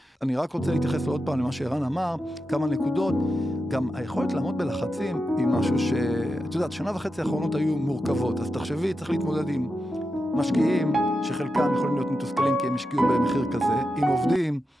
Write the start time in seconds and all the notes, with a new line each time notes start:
0.58 F#2 C#3
0.65 E3 B3
2.19 E4
2.49 D#4
2.80 C#4
3.09 F#2 D#3 G#3
3.14 B3
4.14 F#3 B3 C#4
4.66 C#5
4.82 B4
4.97 G#4
5.14 F#4
5.28 D#4
5.44 C#4
5.53 F#2 D#3
5.60 G#3 B3
7.23 D#3 F#3 G#3
8.03 F#2 E3 G#3
8.08 B3
9.08 E3 F#3 G#3
9.70 F#4
9.91 E4
10.13 D#4
10.33 C#4
10.47 B2 F#3
10.52 G#3 A3
10.56 C#4 D#4
10.94 G#4 G#5
11.55 F#3 G#3 B3 C#4 B4 B5
12.37 C#5 C#6
12.98 E2 E3 F#3 G#3 C#4 B5
13.02 D4 B4
13.61 G#4 G#5
14.03 F#4 F#5
14.22 E3 F#3 B3 C#4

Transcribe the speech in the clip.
אני רק רוצה להתייחס עוד פעם למה שערן אמר, כמה נקודות. גם היכולת לעמוד בלחצים היא משהו שאת יודעת שנה וחצי האחרונות היו מורכבות אז תחשבי צריך להתמודד עם משקיעים שחלקם יכולים להיות מתוסכלים כי הם השקיעו במחיר כזה, עם עובדים